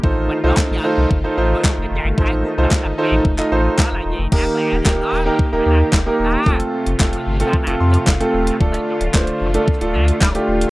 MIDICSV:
0, 0, Header, 1, 5, 480
1, 0, Start_track
1, 0, Tempo, 535714
1, 31, Time_signature, 4, 2, 24, 8
1, 9582, End_track
2, 0, Start_track
2, 0, Title_t, "Grand piano"
2, 0, Program_c, 0, 0
2, 31, Note_on_c, 0, 63, 87
2, 33, Note_on_c, 0, 65, 76
2, 34, Note_on_c, 0, 69, 78
2, 36, Note_on_c, 0, 72, 96
2, 320, Note_off_c, 0, 63, 0
2, 321, Note_off_c, 0, 65, 0
2, 322, Note_off_c, 0, 69, 0
2, 323, Note_off_c, 0, 72, 0
2, 390, Note_on_c, 0, 63, 84
2, 391, Note_on_c, 0, 65, 78
2, 393, Note_on_c, 0, 69, 80
2, 395, Note_on_c, 0, 72, 94
2, 680, Note_off_c, 0, 63, 0
2, 681, Note_off_c, 0, 65, 0
2, 681, Note_off_c, 0, 69, 0
2, 682, Note_off_c, 0, 72, 0
2, 750, Note_on_c, 0, 63, 82
2, 751, Note_on_c, 0, 65, 78
2, 753, Note_on_c, 0, 69, 78
2, 754, Note_on_c, 0, 72, 95
2, 1040, Note_off_c, 0, 63, 0
2, 1041, Note_off_c, 0, 65, 0
2, 1041, Note_off_c, 0, 69, 0
2, 1042, Note_off_c, 0, 72, 0
2, 1111, Note_on_c, 0, 63, 87
2, 1113, Note_on_c, 0, 65, 73
2, 1115, Note_on_c, 0, 69, 78
2, 1116, Note_on_c, 0, 72, 94
2, 1208, Note_off_c, 0, 63, 0
2, 1209, Note_off_c, 0, 65, 0
2, 1209, Note_off_c, 0, 69, 0
2, 1210, Note_off_c, 0, 72, 0
2, 1231, Note_on_c, 0, 63, 83
2, 1232, Note_on_c, 0, 65, 78
2, 1234, Note_on_c, 0, 69, 76
2, 1235, Note_on_c, 0, 72, 96
2, 1810, Note_off_c, 0, 63, 0
2, 1810, Note_off_c, 0, 65, 0
2, 1811, Note_off_c, 0, 69, 0
2, 1812, Note_off_c, 0, 72, 0
2, 1949, Note_on_c, 0, 63, 84
2, 1951, Note_on_c, 0, 65, 76
2, 1952, Note_on_c, 0, 69, 75
2, 1954, Note_on_c, 0, 72, 94
2, 2239, Note_off_c, 0, 63, 0
2, 2240, Note_off_c, 0, 65, 0
2, 2241, Note_off_c, 0, 69, 0
2, 2242, Note_off_c, 0, 72, 0
2, 2310, Note_on_c, 0, 63, 82
2, 2312, Note_on_c, 0, 65, 80
2, 2313, Note_on_c, 0, 69, 75
2, 2314, Note_on_c, 0, 72, 96
2, 2600, Note_off_c, 0, 63, 0
2, 2601, Note_off_c, 0, 65, 0
2, 2602, Note_off_c, 0, 69, 0
2, 2602, Note_off_c, 0, 72, 0
2, 2670, Note_on_c, 0, 63, 89
2, 2672, Note_on_c, 0, 65, 77
2, 2673, Note_on_c, 0, 69, 79
2, 2675, Note_on_c, 0, 72, 94
2, 2960, Note_off_c, 0, 63, 0
2, 2961, Note_off_c, 0, 65, 0
2, 2962, Note_off_c, 0, 69, 0
2, 2962, Note_off_c, 0, 72, 0
2, 3029, Note_on_c, 0, 63, 87
2, 3031, Note_on_c, 0, 65, 79
2, 3032, Note_on_c, 0, 69, 74
2, 3033, Note_on_c, 0, 75, 90
2, 3127, Note_off_c, 0, 63, 0
2, 3127, Note_off_c, 0, 65, 0
2, 3128, Note_off_c, 0, 69, 0
2, 3129, Note_off_c, 0, 75, 0
2, 3151, Note_on_c, 0, 63, 85
2, 3151, Note_on_c, 0, 65, 77
2, 3153, Note_on_c, 0, 69, 78
2, 3154, Note_on_c, 0, 72, 95
2, 3729, Note_off_c, 0, 63, 0
2, 3730, Note_off_c, 0, 65, 0
2, 3730, Note_off_c, 0, 69, 0
2, 3731, Note_off_c, 0, 72, 0
2, 3870, Note_on_c, 0, 58, 85
2, 3872, Note_on_c, 0, 63, 75
2, 3873, Note_on_c, 0, 67, 77
2, 3874, Note_on_c, 0, 70, 96
2, 4256, Note_off_c, 0, 58, 0
2, 4257, Note_off_c, 0, 63, 0
2, 4258, Note_off_c, 0, 67, 0
2, 4258, Note_off_c, 0, 70, 0
2, 4349, Note_on_c, 0, 58, 81
2, 4350, Note_on_c, 0, 63, 75
2, 4352, Note_on_c, 0, 67, 77
2, 4353, Note_on_c, 0, 70, 89
2, 4640, Note_off_c, 0, 58, 0
2, 4640, Note_off_c, 0, 63, 0
2, 4641, Note_off_c, 0, 67, 0
2, 4641, Note_off_c, 0, 70, 0
2, 4710, Note_on_c, 0, 58, 82
2, 4710, Note_on_c, 0, 63, 75
2, 4712, Note_on_c, 0, 67, 77
2, 4714, Note_on_c, 0, 70, 95
2, 4903, Note_off_c, 0, 58, 0
2, 4904, Note_off_c, 0, 63, 0
2, 4905, Note_off_c, 0, 67, 0
2, 4906, Note_off_c, 0, 70, 0
2, 4951, Note_on_c, 0, 58, 83
2, 4952, Note_on_c, 0, 63, 80
2, 4953, Note_on_c, 0, 67, 74
2, 4954, Note_on_c, 0, 70, 92
2, 5337, Note_off_c, 0, 58, 0
2, 5337, Note_off_c, 0, 63, 0
2, 5338, Note_off_c, 0, 67, 0
2, 5338, Note_off_c, 0, 70, 0
2, 5431, Note_on_c, 0, 58, 90
2, 5432, Note_on_c, 0, 63, 83
2, 5434, Note_on_c, 0, 67, 77
2, 5436, Note_on_c, 0, 70, 98
2, 5720, Note_off_c, 0, 58, 0
2, 5721, Note_off_c, 0, 63, 0
2, 5722, Note_off_c, 0, 67, 0
2, 5723, Note_off_c, 0, 70, 0
2, 5791, Note_on_c, 0, 57, 87
2, 5791, Note_on_c, 0, 60, 77
2, 5793, Note_on_c, 0, 65, 81
2, 5795, Note_on_c, 0, 69, 94
2, 6177, Note_off_c, 0, 57, 0
2, 6177, Note_off_c, 0, 60, 0
2, 6178, Note_off_c, 0, 65, 0
2, 6179, Note_off_c, 0, 69, 0
2, 6271, Note_on_c, 0, 57, 84
2, 6272, Note_on_c, 0, 60, 75
2, 6274, Note_on_c, 0, 65, 78
2, 6275, Note_on_c, 0, 69, 87
2, 6561, Note_off_c, 0, 57, 0
2, 6561, Note_off_c, 0, 60, 0
2, 6562, Note_off_c, 0, 65, 0
2, 6562, Note_off_c, 0, 69, 0
2, 6630, Note_on_c, 0, 57, 84
2, 6632, Note_on_c, 0, 60, 76
2, 6633, Note_on_c, 0, 65, 76
2, 6635, Note_on_c, 0, 69, 90
2, 6824, Note_off_c, 0, 57, 0
2, 6825, Note_off_c, 0, 60, 0
2, 6825, Note_off_c, 0, 65, 0
2, 6826, Note_off_c, 0, 69, 0
2, 6871, Note_on_c, 0, 57, 84
2, 6872, Note_on_c, 0, 60, 78
2, 6874, Note_on_c, 0, 65, 80
2, 6876, Note_on_c, 0, 69, 96
2, 6992, Note_on_c, 0, 84, 74
2, 7215, Note_off_c, 0, 84, 0
2, 7233, Note_on_c, 0, 77, 73
2, 7257, Note_off_c, 0, 57, 0
2, 7257, Note_off_c, 0, 60, 0
2, 7258, Note_off_c, 0, 65, 0
2, 7259, Note_off_c, 0, 69, 0
2, 7350, Note_on_c, 0, 57, 89
2, 7351, Note_on_c, 0, 60, 83
2, 7353, Note_on_c, 0, 65, 84
2, 7355, Note_on_c, 0, 69, 99
2, 7640, Note_off_c, 0, 57, 0
2, 7640, Note_off_c, 0, 60, 0
2, 7641, Note_off_c, 0, 65, 0
2, 7642, Note_off_c, 0, 69, 0
2, 7679, Note_off_c, 0, 77, 0
2, 7711, Note_on_c, 0, 57, 85
2, 7713, Note_on_c, 0, 62, 80
2, 7714, Note_on_c, 0, 65, 78
2, 7715, Note_on_c, 0, 69, 97
2, 8097, Note_off_c, 0, 57, 0
2, 8098, Note_off_c, 0, 62, 0
2, 8098, Note_off_c, 0, 65, 0
2, 8099, Note_off_c, 0, 69, 0
2, 8190, Note_on_c, 0, 57, 84
2, 8192, Note_on_c, 0, 62, 81
2, 8193, Note_on_c, 0, 65, 76
2, 8195, Note_on_c, 0, 72, 91
2, 8480, Note_off_c, 0, 57, 0
2, 8481, Note_off_c, 0, 62, 0
2, 8481, Note_off_c, 0, 65, 0
2, 8482, Note_off_c, 0, 72, 0
2, 8550, Note_on_c, 0, 57, 84
2, 8551, Note_on_c, 0, 62, 80
2, 8553, Note_on_c, 0, 65, 76
2, 8555, Note_on_c, 0, 69, 91
2, 8744, Note_off_c, 0, 57, 0
2, 8744, Note_off_c, 0, 62, 0
2, 8745, Note_off_c, 0, 65, 0
2, 8746, Note_off_c, 0, 69, 0
2, 8790, Note_on_c, 0, 57, 88
2, 8791, Note_on_c, 0, 62, 78
2, 8792, Note_on_c, 0, 65, 79
2, 8793, Note_on_c, 0, 69, 97
2, 9176, Note_off_c, 0, 57, 0
2, 9177, Note_off_c, 0, 62, 0
2, 9177, Note_off_c, 0, 65, 0
2, 9178, Note_off_c, 0, 69, 0
2, 9270, Note_on_c, 0, 57, 87
2, 9272, Note_on_c, 0, 62, 83
2, 9273, Note_on_c, 0, 65, 80
2, 9275, Note_on_c, 0, 67, 98
2, 9560, Note_off_c, 0, 57, 0
2, 9561, Note_off_c, 0, 62, 0
2, 9561, Note_off_c, 0, 65, 0
2, 9562, Note_off_c, 0, 67, 0
2, 9582, End_track
3, 0, Start_track
3, 0, Title_t, "Supersaw synth"
3, 0, Program_c, 1, 81
3, 30, Note_on_c, 1, 57, 71
3, 30, Note_on_c, 1, 65, 86
3, 31, Note_on_c, 1, 51, 80
3, 1932, Note_off_c, 1, 65, 0
3, 1953, Note_on_c, 1, 63, 84
3, 3835, Note_off_c, 1, 51, 0
3, 3835, Note_off_c, 1, 57, 0
3, 3853, Note_off_c, 1, 63, 0
3, 3870, Note_on_c, 1, 58, 70
3, 3870, Note_on_c, 1, 67, 84
3, 3871, Note_on_c, 1, 51, 77
3, 5772, Note_off_c, 1, 51, 0
3, 5772, Note_off_c, 1, 58, 0
3, 5772, Note_off_c, 1, 67, 0
3, 5790, Note_on_c, 1, 48, 76
3, 5790, Note_on_c, 1, 57, 75
3, 5790, Note_on_c, 1, 65, 86
3, 7691, Note_off_c, 1, 48, 0
3, 7709, Note_on_c, 1, 50, 80
3, 9582, Note_off_c, 1, 50, 0
3, 9582, Note_off_c, 1, 57, 0
3, 9582, Note_off_c, 1, 65, 0
3, 9582, End_track
4, 0, Start_track
4, 0, Title_t, "Sub bass"
4, 0, Program_c, 2, 38
4, 32, Note_on_c, 2, 33, 106
4, 264, Note_off_c, 2, 33, 0
4, 392, Note_on_c, 2, 36, 82
4, 469, Note_off_c, 2, 36, 0
4, 632, Note_on_c, 2, 33, 88
4, 709, Note_off_c, 2, 33, 0
4, 873, Note_on_c, 2, 36, 88
4, 950, Note_off_c, 2, 36, 0
4, 992, Note_on_c, 2, 31, 108
4, 1146, Note_off_c, 2, 31, 0
4, 1232, Note_on_c, 2, 33, 91
4, 1386, Note_off_c, 2, 33, 0
4, 1591, Note_on_c, 2, 29, 96
4, 1669, Note_off_c, 2, 29, 0
4, 1710, Note_on_c, 2, 29, 88
4, 1788, Note_off_c, 2, 29, 0
4, 1831, Note_on_c, 2, 31, 89
4, 1908, Note_off_c, 2, 31, 0
4, 1951, Note_on_c, 2, 33, 101
4, 2184, Note_off_c, 2, 33, 0
4, 2310, Note_on_c, 2, 36, 83
4, 2388, Note_off_c, 2, 36, 0
4, 2551, Note_on_c, 2, 31, 83
4, 2628, Note_off_c, 2, 31, 0
4, 2790, Note_on_c, 2, 33, 92
4, 2868, Note_off_c, 2, 33, 0
4, 2911, Note_on_c, 2, 29, 98
4, 3066, Note_off_c, 2, 29, 0
4, 3151, Note_on_c, 2, 33, 92
4, 3306, Note_off_c, 2, 33, 0
4, 3511, Note_on_c, 2, 29, 94
4, 3588, Note_off_c, 2, 29, 0
4, 3630, Note_on_c, 2, 27, 86
4, 3708, Note_off_c, 2, 27, 0
4, 3751, Note_on_c, 2, 29, 80
4, 3828, Note_off_c, 2, 29, 0
4, 3871, Note_on_c, 2, 27, 106
4, 4026, Note_off_c, 2, 27, 0
4, 4232, Note_on_c, 2, 27, 99
4, 4309, Note_off_c, 2, 27, 0
4, 4350, Note_on_c, 2, 26, 92
4, 4505, Note_off_c, 2, 26, 0
4, 4590, Note_on_c, 2, 27, 87
4, 4745, Note_off_c, 2, 27, 0
4, 4950, Note_on_c, 2, 27, 93
4, 5028, Note_off_c, 2, 27, 0
4, 5070, Note_on_c, 2, 39, 98
4, 5225, Note_off_c, 2, 39, 0
4, 5310, Note_on_c, 2, 27, 98
4, 5465, Note_off_c, 2, 27, 0
4, 5550, Note_on_c, 2, 27, 90
4, 5705, Note_off_c, 2, 27, 0
4, 5791, Note_on_c, 2, 29, 103
4, 5946, Note_off_c, 2, 29, 0
4, 6150, Note_on_c, 2, 29, 94
4, 6228, Note_off_c, 2, 29, 0
4, 6269, Note_on_c, 2, 29, 98
4, 6425, Note_off_c, 2, 29, 0
4, 6510, Note_on_c, 2, 31, 92
4, 6665, Note_off_c, 2, 31, 0
4, 6870, Note_on_c, 2, 29, 94
4, 6948, Note_off_c, 2, 29, 0
4, 6991, Note_on_c, 2, 41, 96
4, 7146, Note_off_c, 2, 41, 0
4, 7229, Note_on_c, 2, 29, 95
4, 7385, Note_off_c, 2, 29, 0
4, 7471, Note_on_c, 2, 27, 90
4, 7626, Note_off_c, 2, 27, 0
4, 7711, Note_on_c, 2, 26, 115
4, 7866, Note_off_c, 2, 26, 0
4, 8069, Note_on_c, 2, 26, 94
4, 8147, Note_off_c, 2, 26, 0
4, 8189, Note_on_c, 2, 26, 97
4, 8344, Note_off_c, 2, 26, 0
4, 8431, Note_on_c, 2, 29, 92
4, 8586, Note_off_c, 2, 29, 0
4, 8790, Note_on_c, 2, 26, 91
4, 8910, Note_on_c, 2, 38, 98
4, 8923, Note_off_c, 2, 26, 0
4, 9065, Note_off_c, 2, 38, 0
4, 9150, Note_on_c, 2, 26, 97
4, 9305, Note_off_c, 2, 26, 0
4, 9390, Note_on_c, 2, 27, 84
4, 9545, Note_off_c, 2, 27, 0
4, 9582, End_track
5, 0, Start_track
5, 0, Title_t, "Drums"
5, 32, Note_on_c, 9, 36, 112
5, 121, Note_off_c, 9, 36, 0
5, 510, Note_on_c, 9, 36, 109
5, 511, Note_on_c, 9, 39, 103
5, 520, Note_on_c, 9, 38, 78
5, 600, Note_off_c, 9, 36, 0
5, 600, Note_off_c, 9, 39, 0
5, 610, Note_off_c, 9, 38, 0
5, 992, Note_on_c, 9, 36, 111
5, 1081, Note_off_c, 9, 36, 0
5, 1471, Note_on_c, 9, 36, 113
5, 1473, Note_on_c, 9, 39, 107
5, 1482, Note_on_c, 9, 38, 83
5, 1560, Note_off_c, 9, 36, 0
5, 1562, Note_off_c, 9, 39, 0
5, 1572, Note_off_c, 9, 38, 0
5, 1952, Note_on_c, 9, 36, 118
5, 2041, Note_off_c, 9, 36, 0
5, 2430, Note_on_c, 9, 36, 107
5, 2430, Note_on_c, 9, 39, 98
5, 2440, Note_on_c, 9, 38, 79
5, 2519, Note_off_c, 9, 36, 0
5, 2520, Note_off_c, 9, 39, 0
5, 2529, Note_off_c, 9, 38, 0
5, 2911, Note_on_c, 9, 36, 103
5, 3001, Note_off_c, 9, 36, 0
5, 3031, Note_on_c, 9, 39, 70
5, 3121, Note_off_c, 9, 39, 0
5, 3390, Note_on_c, 9, 36, 113
5, 3392, Note_on_c, 9, 39, 111
5, 3402, Note_on_c, 9, 38, 86
5, 3480, Note_off_c, 9, 36, 0
5, 3482, Note_off_c, 9, 39, 0
5, 3491, Note_off_c, 9, 38, 0
5, 3871, Note_on_c, 9, 36, 115
5, 3871, Note_on_c, 9, 49, 96
5, 3961, Note_off_c, 9, 36, 0
5, 3961, Note_off_c, 9, 49, 0
5, 4350, Note_on_c, 9, 36, 104
5, 4350, Note_on_c, 9, 39, 97
5, 4360, Note_on_c, 9, 38, 82
5, 4439, Note_off_c, 9, 36, 0
5, 4440, Note_off_c, 9, 39, 0
5, 4450, Note_off_c, 9, 38, 0
5, 4831, Note_on_c, 9, 36, 112
5, 4921, Note_off_c, 9, 36, 0
5, 5310, Note_on_c, 9, 36, 119
5, 5312, Note_on_c, 9, 39, 111
5, 5322, Note_on_c, 9, 38, 92
5, 5400, Note_off_c, 9, 36, 0
5, 5402, Note_off_c, 9, 39, 0
5, 5412, Note_off_c, 9, 38, 0
5, 5791, Note_on_c, 9, 36, 120
5, 5881, Note_off_c, 9, 36, 0
5, 5911, Note_on_c, 9, 42, 52
5, 6001, Note_off_c, 9, 42, 0
5, 6151, Note_on_c, 9, 42, 72
5, 6240, Note_off_c, 9, 42, 0
5, 6269, Note_on_c, 9, 36, 107
5, 6269, Note_on_c, 9, 39, 103
5, 6279, Note_on_c, 9, 38, 81
5, 6359, Note_off_c, 9, 36, 0
5, 6359, Note_off_c, 9, 39, 0
5, 6368, Note_off_c, 9, 38, 0
5, 6388, Note_on_c, 9, 42, 45
5, 6477, Note_off_c, 9, 42, 0
5, 6630, Note_on_c, 9, 42, 72
5, 6719, Note_off_c, 9, 42, 0
5, 6750, Note_on_c, 9, 36, 105
5, 6840, Note_off_c, 9, 36, 0
5, 6871, Note_on_c, 9, 42, 54
5, 6961, Note_off_c, 9, 42, 0
5, 7112, Note_on_c, 9, 42, 64
5, 7202, Note_off_c, 9, 42, 0
5, 7230, Note_on_c, 9, 36, 115
5, 7232, Note_on_c, 9, 39, 111
5, 7241, Note_on_c, 9, 38, 88
5, 7319, Note_off_c, 9, 36, 0
5, 7321, Note_off_c, 9, 39, 0
5, 7331, Note_off_c, 9, 38, 0
5, 7352, Note_on_c, 9, 42, 57
5, 7442, Note_off_c, 9, 42, 0
5, 7590, Note_on_c, 9, 42, 83
5, 7680, Note_off_c, 9, 42, 0
5, 7711, Note_on_c, 9, 36, 116
5, 7800, Note_off_c, 9, 36, 0
5, 7832, Note_on_c, 9, 42, 51
5, 7921, Note_off_c, 9, 42, 0
5, 8071, Note_on_c, 9, 42, 75
5, 8161, Note_off_c, 9, 42, 0
5, 8189, Note_on_c, 9, 36, 111
5, 8190, Note_on_c, 9, 39, 102
5, 8199, Note_on_c, 9, 38, 78
5, 8279, Note_off_c, 9, 36, 0
5, 8279, Note_off_c, 9, 39, 0
5, 8289, Note_off_c, 9, 38, 0
5, 8308, Note_on_c, 9, 42, 44
5, 8397, Note_off_c, 9, 42, 0
5, 8550, Note_on_c, 9, 42, 70
5, 8639, Note_off_c, 9, 42, 0
5, 8671, Note_on_c, 9, 36, 106
5, 8760, Note_off_c, 9, 36, 0
5, 8792, Note_on_c, 9, 42, 52
5, 8881, Note_off_c, 9, 42, 0
5, 9033, Note_on_c, 9, 42, 68
5, 9122, Note_off_c, 9, 42, 0
5, 9150, Note_on_c, 9, 36, 115
5, 9152, Note_on_c, 9, 39, 107
5, 9162, Note_on_c, 9, 38, 91
5, 9239, Note_off_c, 9, 36, 0
5, 9242, Note_off_c, 9, 39, 0
5, 9251, Note_off_c, 9, 38, 0
5, 9272, Note_on_c, 9, 42, 54
5, 9362, Note_off_c, 9, 42, 0
5, 9510, Note_on_c, 9, 42, 84
5, 9582, Note_off_c, 9, 42, 0
5, 9582, End_track
0, 0, End_of_file